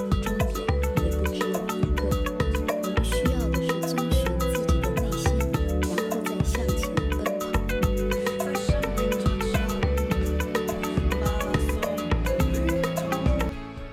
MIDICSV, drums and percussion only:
0, 0, Header, 1, 2, 480
1, 0, Start_track
1, 0, Key_signature, 2, "major"
1, 0, Tempo, 571429
1, 816, Time_signature, 4, 2, 24, 8
1, 11333, End_track
2, 0, Start_track
2, 0, Title_t, "Drums"
2, 97, Note_on_c, 9, 36, 100
2, 97, Note_on_c, 9, 67, 78
2, 181, Note_off_c, 9, 36, 0
2, 181, Note_off_c, 9, 67, 0
2, 224, Note_on_c, 9, 82, 45
2, 308, Note_off_c, 9, 82, 0
2, 335, Note_on_c, 9, 36, 84
2, 338, Note_on_c, 9, 82, 70
2, 342, Note_on_c, 9, 77, 78
2, 419, Note_off_c, 9, 36, 0
2, 422, Note_off_c, 9, 82, 0
2, 426, Note_off_c, 9, 77, 0
2, 460, Note_on_c, 9, 82, 62
2, 465, Note_on_c, 9, 67, 74
2, 544, Note_off_c, 9, 82, 0
2, 549, Note_off_c, 9, 67, 0
2, 577, Note_on_c, 9, 37, 89
2, 661, Note_off_c, 9, 37, 0
2, 701, Note_on_c, 9, 82, 55
2, 785, Note_off_c, 9, 82, 0
2, 817, Note_on_c, 9, 36, 127
2, 817, Note_on_c, 9, 82, 83
2, 818, Note_on_c, 9, 67, 75
2, 901, Note_off_c, 9, 36, 0
2, 901, Note_off_c, 9, 82, 0
2, 902, Note_off_c, 9, 67, 0
2, 935, Note_on_c, 9, 82, 52
2, 1019, Note_off_c, 9, 82, 0
2, 1061, Note_on_c, 9, 82, 51
2, 1145, Note_off_c, 9, 82, 0
2, 1183, Note_on_c, 9, 37, 110
2, 1184, Note_on_c, 9, 82, 56
2, 1189, Note_on_c, 9, 67, 84
2, 1267, Note_off_c, 9, 37, 0
2, 1268, Note_off_c, 9, 82, 0
2, 1273, Note_off_c, 9, 67, 0
2, 1293, Note_on_c, 9, 82, 74
2, 1298, Note_on_c, 9, 77, 80
2, 1377, Note_off_c, 9, 82, 0
2, 1382, Note_off_c, 9, 77, 0
2, 1424, Note_on_c, 9, 67, 83
2, 1424, Note_on_c, 9, 82, 57
2, 1508, Note_off_c, 9, 67, 0
2, 1508, Note_off_c, 9, 82, 0
2, 1537, Note_on_c, 9, 36, 96
2, 1621, Note_off_c, 9, 36, 0
2, 1655, Note_on_c, 9, 82, 43
2, 1663, Note_on_c, 9, 37, 84
2, 1739, Note_off_c, 9, 82, 0
2, 1747, Note_off_c, 9, 37, 0
2, 1776, Note_on_c, 9, 36, 103
2, 1778, Note_on_c, 9, 82, 79
2, 1782, Note_on_c, 9, 67, 78
2, 1860, Note_off_c, 9, 36, 0
2, 1862, Note_off_c, 9, 82, 0
2, 1866, Note_off_c, 9, 67, 0
2, 1903, Note_on_c, 9, 82, 56
2, 1987, Note_off_c, 9, 82, 0
2, 2016, Note_on_c, 9, 37, 108
2, 2017, Note_on_c, 9, 36, 98
2, 2018, Note_on_c, 9, 67, 76
2, 2100, Note_off_c, 9, 37, 0
2, 2101, Note_off_c, 9, 36, 0
2, 2102, Note_off_c, 9, 67, 0
2, 2143, Note_on_c, 9, 82, 49
2, 2227, Note_off_c, 9, 82, 0
2, 2258, Note_on_c, 9, 82, 69
2, 2259, Note_on_c, 9, 37, 89
2, 2262, Note_on_c, 9, 77, 79
2, 2342, Note_off_c, 9, 82, 0
2, 2343, Note_off_c, 9, 37, 0
2, 2346, Note_off_c, 9, 77, 0
2, 2380, Note_on_c, 9, 82, 60
2, 2386, Note_on_c, 9, 67, 70
2, 2464, Note_off_c, 9, 82, 0
2, 2470, Note_off_c, 9, 67, 0
2, 2497, Note_on_c, 9, 37, 89
2, 2581, Note_off_c, 9, 37, 0
2, 2620, Note_on_c, 9, 82, 53
2, 2704, Note_off_c, 9, 82, 0
2, 2736, Note_on_c, 9, 36, 118
2, 2736, Note_on_c, 9, 82, 87
2, 2738, Note_on_c, 9, 67, 76
2, 2820, Note_off_c, 9, 36, 0
2, 2820, Note_off_c, 9, 82, 0
2, 2822, Note_off_c, 9, 67, 0
2, 2855, Note_on_c, 9, 82, 54
2, 2939, Note_off_c, 9, 82, 0
2, 2981, Note_on_c, 9, 82, 49
2, 3065, Note_off_c, 9, 82, 0
2, 3101, Note_on_c, 9, 37, 113
2, 3103, Note_on_c, 9, 82, 55
2, 3109, Note_on_c, 9, 67, 83
2, 3185, Note_off_c, 9, 37, 0
2, 3187, Note_off_c, 9, 82, 0
2, 3193, Note_off_c, 9, 67, 0
2, 3212, Note_on_c, 9, 82, 75
2, 3218, Note_on_c, 9, 77, 80
2, 3296, Note_off_c, 9, 82, 0
2, 3302, Note_off_c, 9, 77, 0
2, 3343, Note_on_c, 9, 82, 54
2, 3345, Note_on_c, 9, 67, 81
2, 3427, Note_off_c, 9, 82, 0
2, 3429, Note_off_c, 9, 67, 0
2, 3457, Note_on_c, 9, 36, 88
2, 3541, Note_off_c, 9, 36, 0
2, 3574, Note_on_c, 9, 82, 44
2, 3582, Note_on_c, 9, 37, 86
2, 3658, Note_off_c, 9, 82, 0
2, 3666, Note_off_c, 9, 37, 0
2, 3697, Note_on_c, 9, 82, 78
2, 3701, Note_on_c, 9, 67, 80
2, 3781, Note_off_c, 9, 82, 0
2, 3785, Note_off_c, 9, 67, 0
2, 3823, Note_on_c, 9, 82, 57
2, 3907, Note_off_c, 9, 82, 0
2, 3936, Note_on_c, 9, 67, 82
2, 3937, Note_on_c, 9, 36, 95
2, 4020, Note_off_c, 9, 67, 0
2, 4021, Note_off_c, 9, 36, 0
2, 4063, Note_on_c, 9, 82, 46
2, 4147, Note_off_c, 9, 82, 0
2, 4175, Note_on_c, 9, 36, 88
2, 4177, Note_on_c, 9, 82, 72
2, 4180, Note_on_c, 9, 77, 79
2, 4259, Note_off_c, 9, 36, 0
2, 4261, Note_off_c, 9, 82, 0
2, 4264, Note_off_c, 9, 77, 0
2, 4300, Note_on_c, 9, 82, 60
2, 4304, Note_on_c, 9, 67, 70
2, 4384, Note_off_c, 9, 82, 0
2, 4388, Note_off_c, 9, 67, 0
2, 4416, Note_on_c, 9, 37, 86
2, 4500, Note_off_c, 9, 37, 0
2, 4539, Note_on_c, 9, 82, 53
2, 4623, Note_off_c, 9, 82, 0
2, 4656, Note_on_c, 9, 36, 123
2, 4656, Note_on_c, 9, 82, 82
2, 4658, Note_on_c, 9, 67, 80
2, 4740, Note_off_c, 9, 36, 0
2, 4740, Note_off_c, 9, 82, 0
2, 4742, Note_off_c, 9, 67, 0
2, 4775, Note_on_c, 9, 82, 51
2, 4859, Note_off_c, 9, 82, 0
2, 4901, Note_on_c, 9, 46, 50
2, 4901, Note_on_c, 9, 82, 49
2, 4985, Note_off_c, 9, 46, 0
2, 4985, Note_off_c, 9, 82, 0
2, 5023, Note_on_c, 9, 37, 108
2, 5024, Note_on_c, 9, 82, 54
2, 5028, Note_on_c, 9, 67, 79
2, 5107, Note_off_c, 9, 37, 0
2, 5108, Note_off_c, 9, 82, 0
2, 5112, Note_off_c, 9, 67, 0
2, 5132, Note_on_c, 9, 82, 72
2, 5137, Note_on_c, 9, 77, 79
2, 5216, Note_off_c, 9, 82, 0
2, 5221, Note_off_c, 9, 77, 0
2, 5263, Note_on_c, 9, 67, 81
2, 5264, Note_on_c, 9, 82, 53
2, 5347, Note_off_c, 9, 67, 0
2, 5348, Note_off_c, 9, 82, 0
2, 5377, Note_on_c, 9, 36, 91
2, 5461, Note_off_c, 9, 36, 0
2, 5493, Note_on_c, 9, 82, 45
2, 5501, Note_on_c, 9, 37, 88
2, 5577, Note_off_c, 9, 82, 0
2, 5585, Note_off_c, 9, 37, 0
2, 5616, Note_on_c, 9, 36, 96
2, 5617, Note_on_c, 9, 82, 74
2, 5620, Note_on_c, 9, 67, 78
2, 5700, Note_off_c, 9, 36, 0
2, 5701, Note_off_c, 9, 82, 0
2, 5704, Note_off_c, 9, 67, 0
2, 5743, Note_on_c, 9, 82, 57
2, 5827, Note_off_c, 9, 82, 0
2, 5857, Note_on_c, 9, 36, 99
2, 5857, Note_on_c, 9, 37, 107
2, 5857, Note_on_c, 9, 67, 78
2, 5941, Note_off_c, 9, 36, 0
2, 5941, Note_off_c, 9, 37, 0
2, 5941, Note_off_c, 9, 67, 0
2, 5984, Note_on_c, 9, 82, 46
2, 6068, Note_off_c, 9, 82, 0
2, 6098, Note_on_c, 9, 82, 70
2, 6100, Note_on_c, 9, 37, 89
2, 6100, Note_on_c, 9, 77, 79
2, 6182, Note_off_c, 9, 82, 0
2, 6184, Note_off_c, 9, 37, 0
2, 6184, Note_off_c, 9, 77, 0
2, 6220, Note_on_c, 9, 82, 59
2, 6223, Note_on_c, 9, 67, 74
2, 6304, Note_off_c, 9, 82, 0
2, 6307, Note_off_c, 9, 67, 0
2, 6332, Note_on_c, 9, 82, 56
2, 6337, Note_on_c, 9, 37, 88
2, 6416, Note_off_c, 9, 82, 0
2, 6421, Note_off_c, 9, 37, 0
2, 6460, Note_on_c, 9, 82, 54
2, 6544, Note_off_c, 9, 82, 0
2, 6576, Note_on_c, 9, 36, 118
2, 6576, Note_on_c, 9, 82, 82
2, 6577, Note_on_c, 9, 67, 76
2, 6660, Note_off_c, 9, 36, 0
2, 6660, Note_off_c, 9, 82, 0
2, 6661, Note_off_c, 9, 67, 0
2, 6696, Note_on_c, 9, 82, 50
2, 6780, Note_off_c, 9, 82, 0
2, 6821, Note_on_c, 9, 82, 52
2, 6905, Note_off_c, 9, 82, 0
2, 6943, Note_on_c, 9, 37, 107
2, 6944, Note_on_c, 9, 82, 56
2, 6947, Note_on_c, 9, 67, 82
2, 7027, Note_off_c, 9, 37, 0
2, 7028, Note_off_c, 9, 82, 0
2, 7031, Note_off_c, 9, 67, 0
2, 7053, Note_on_c, 9, 82, 74
2, 7056, Note_on_c, 9, 77, 77
2, 7137, Note_off_c, 9, 82, 0
2, 7140, Note_off_c, 9, 77, 0
2, 7182, Note_on_c, 9, 67, 81
2, 7184, Note_on_c, 9, 82, 54
2, 7266, Note_off_c, 9, 67, 0
2, 7268, Note_off_c, 9, 82, 0
2, 7297, Note_on_c, 9, 36, 90
2, 7381, Note_off_c, 9, 36, 0
2, 7413, Note_on_c, 9, 82, 43
2, 7422, Note_on_c, 9, 37, 88
2, 7497, Note_off_c, 9, 82, 0
2, 7506, Note_off_c, 9, 37, 0
2, 7537, Note_on_c, 9, 82, 73
2, 7540, Note_on_c, 9, 67, 78
2, 7621, Note_off_c, 9, 82, 0
2, 7624, Note_off_c, 9, 67, 0
2, 7662, Note_on_c, 9, 82, 58
2, 7746, Note_off_c, 9, 82, 0
2, 7775, Note_on_c, 9, 67, 81
2, 7777, Note_on_c, 9, 36, 95
2, 7859, Note_off_c, 9, 67, 0
2, 7861, Note_off_c, 9, 36, 0
2, 7903, Note_on_c, 9, 82, 47
2, 7987, Note_off_c, 9, 82, 0
2, 8015, Note_on_c, 9, 36, 91
2, 8017, Note_on_c, 9, 82, 67
2, 8021, Note_on_c, 9, 77, 81
2, 8099, Note_off_c, 9, 36, 0
2, 8101, Note_off_c, 9, 82, 0
2, 8105, Note_off_c, 9, 77, 0
2, 8139, Note_on_c, 9, 82, 59
2, 8144, Note_on_c, 9, 67, 74
2, 8223, Note_off_c, 9, 82, 0
2, 8228, Note_off_c, 9, 67, 0
2, 8256, Note_on_c, 9, 37, 85
2, 8340, Note_off_c, 9, 37, 0
2, 8379, Note_on_c, 9, 82, 54
2, 8463, Note_off_c, 9, 82, 0
2, 8495, Note_on_c, 9, 82, 86
2, 8496, Note_on_c, 9, 36, 123
2, 8497, Note_on_c, 9, 67, 80
2, 8579, Note_off_c, 9, 82, 0
2, 8580, Note_off_c, 9, 36, 0
2, 8581, Note_off_c, 9, 67, 0
2, 8615, Note_on_c, 9, 82, 51
2, 8699, Note_off_c, 9, 82, 0
2, 8740, Note_on_c, 9, 82, 51
2, 8824, Note_off_c, 9, 82, 0
2, 8861, Note_on_c, 9, 37, 111
2, 8863, Note_on_c, 9, 82, 54
2, 8869, Note_on_c, 9, 67, 83
2, 8945, Note_off_c, 9, 37, 0
2, 8947, Note_off_c, 9, 82, 0
2, 8953, Note_off_c, 9, 67, 0
2, 8972, Note_on_c, 9, 82, 76
2, 8977, Note_on_c, 9, 77, 81
2, 9056, Note_off_c, 9, 82, 0
2, 9061, Note_off_c, 9, 77, 0
2, 9104, Note_on_c, 9, 67, 82
2, 9104, Note_on_c, 9, 82, 55
2, 9188, Note_off_c, 9, 67, 0
2, 9188, Note_off_c, 9, 82, 0
2, 9217, Note_on_c, 9, 36, 92
2, 9301, Note_off_c, 9, 36, 0
2, 9333, Note_on_c, 9, 82, 46
2, 9341, Note_on_c, 9, 37, 88
2, 9417, Note_off_c, 9, 82, 0
2, 9425, Note_off_c, 9, 37, 0
2, 9456, Note_on_c, 9, 36, 98
2, 9457, Note_on_c, 9, 82, 78
2, 9460, Note_on_c, 9, 67, 83
2, 9540, Note_off_c, 9, 36, 0
2, 9541, Note_off_c, 9, 82, 0
2, 9544, Note_off_c, 9, 67, 0
2, 9581, Note_on_c, 9, 82, 56
2, 9665, Note_off_c, 9, 82, 0
2, 9695, Note_on_c, 9, 37, 107
2, 9697, Note_on_c, 9, 36, 98
2, 9697, Note_on_c, 9, 67, 78
2, 9779, Note_off_c, 9, 37, 0
2, 9781, Note_off_c, 9, 36, 0
2, 9781, Note_off_c, 9, 67, 0
2, 9823, Note_on_c, 9, 82, 48
2, 9907, Note_off_c, 9, 82, 0
2, 9937, Note_on_c, 9, 82, 69
2, 9938, Note_on_c, 9, 37, 93
2, 9941, Note_on_c, 9, 77, 78
2, 10021, Note_off_c, 9, 82, 0
2, 10022, Note_off_c, 9, 37, 0
2, 10025, Note_off_c, 9, 77, 0
2, 10059, Note_on_c, 9, 82, 61
2, 10064, Note_on_c, 9, 67, 72
2, 10143, Note_off_c, 9, 82, 0
2, 10148, Note_off_c, 9, 67, 0
2, 10176, Note_on_c, 9, 37, 86
2, 10260, Note_off_c, 9, 37, 0
2, 10301, Note_on_c, 9, 82, 54
2, 10385, Note_off_c, 9, 82, 0
2, 10416, Note_on_c, 9, 36, 125
2, 10416, Note_on_c, 9, 82, 83
2, 10417, Note_on_c, 9, 67, 77
2, 10500, Note_off_c, 9, 36, 0
2, 10500, Note_off_c, 9, 82, 0
2, 10501, Note_off_c, 9, 67, 0
2, 10535, Note_on_c, 9, 82, 51
2, 10619, Note_off_c, 9, 82, 0
2, 10661, Note_on_c, 9, 82, 49
2, 10745, Note_off_c, 9, 82, 0
2, 10782, Note_on_c, 9, 37, 112
2, 10783, Note_on_c, 9, 82, 55
2, 10788, Note_on_c, 9, 67, 84
2, 10866, Note_off_c, 9, 37, 0
2, 10867, Note_off_c, 9, 82, 0
2, 10872, Note_off_c, 9, 67, 0
2, 10891, Note_on_c, 9, 82, 73
2, 10897, Note_on_c, 9, 77, 78
2, 10975, Note_off_c, 9, 82, 0
2, 10981, Note_off_c, 9, 77, 0
2, 11024, Note_on_c, 9, 67, 89
2, 11024, Note_on_c, 9, 82, 57
2, 11108, Note_off_c, 9, 67, 0
2, 11108, Note_off_c, 9, 82, 0
2, 11137, Note_on_c, 9, 36, 93
2, 11221, Note_off_c, 9, 36, 0
2, 11254, Note_on_c, 9, 82, 46
2, 11262, Note_on_c, 9, 37, 85
2, 11333, Note_off_c, 9, 37, 0
2, 11333, Note_off_c, 9, 82, 0
2, 11333, End_track
0, 0, End_of_file